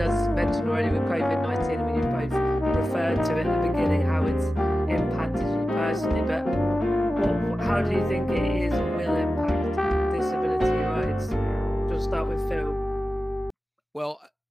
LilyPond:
<<
  \new Staff \with { instrumentName = "Grand piano" } { \time 4/4 \key g \minor \tempo 4 = 213 << { r1 | r1 | r1 | r1 |
r1 | r1 | r1 | r2. f''8 ees''8 |
r1 | r1 | r1 | r1 | } \\ { <a bes d' f'>4 r16 <a bes d' f'>4 r8 <a bes d' g'>8. r8 | <ais b dis' f'>4 r16 <ais b dis' f'>4 r8 <ais b dis' f'>8. r8 | <bes d' ees' g'>4 r16 <bes d' ees' g'>4 r8 <bes d' ees' g'>8. r8 | <aes c' d' g'>4 r16 <aes c' d' g'>4 r8 <aes c' d' g'>8. r8 |
<g bes d' f'>4 r16 <g bes d' f'>4 r8 <g bes d' f'>8. r8 | <g a c' ees'>4 r16 <g a c' ees'>8. r8. <fis ais c' eis'>8. r8 | <a bes d' f'>4 r16 <a bes d' f'>4 r8 <a bes d' f'>8. r8 | <aes c' ees' g'>4 r16 <aes c' ees' g'>8. r8. <aes c' d' f'>8. r8 |
<g bes d' f'>4 r8 <g bes d' f'>4 r16 <g bes d' f'>8. r8 | <a c' d' fis'>4 r8 <a c' d' fis'>4 r16 <a c' d' fis'>8. r8 | <bes d' f' a'>1~ | <bes d' f' a'>1 | } >> }
  \new Staff \with { instrumentName = "Trombone" } { \time 4/4 \key g \minor f'4 d'4 bes4 c'4 | cis'4 b4 ais4. r8 | g'4 ees'4 c'4 ees'4 | f'4 d'4 c'4. r8 |
g'4 ees'8. b16 c'4 d'4 | g'4 ees'4 c'4 d'4 | f'4 d'4 bes8 r8 bes8 aes8~ | aes8 c'4 d'4. r4 |
ees'4 d'4 bes8 g'4. | fis'2.~ fis'8 r8 | g'1~ | g'1 | }
  \new Staff \with { instrumentName = "Upright bass" } { \clef bass \time 4/4 \key g \minor g,,4. g,4. g,4~ | g,4. dis,4. c,4~ | c,4. g,4. bes,,4~ | bes,,4. f,4. ees,4~ |
ees,4. bes,,4. a,,4~ | a,,4. d,4. g,,4~ | g,,4. bes,,4. f,,4~ | f,,4. bes,,4. ees,4~ |
ees,4. ees,4. d,4~ | d,4. a,,4. g,,4 | g,,1~ | g,,1 | }
>>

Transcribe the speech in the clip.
as mentioned already with COVID 19, I mean, you've both referred to it at the beginning how it's impacted you personally, but what, how do you think it is and will impact disability rights? Just start with Phil. Well,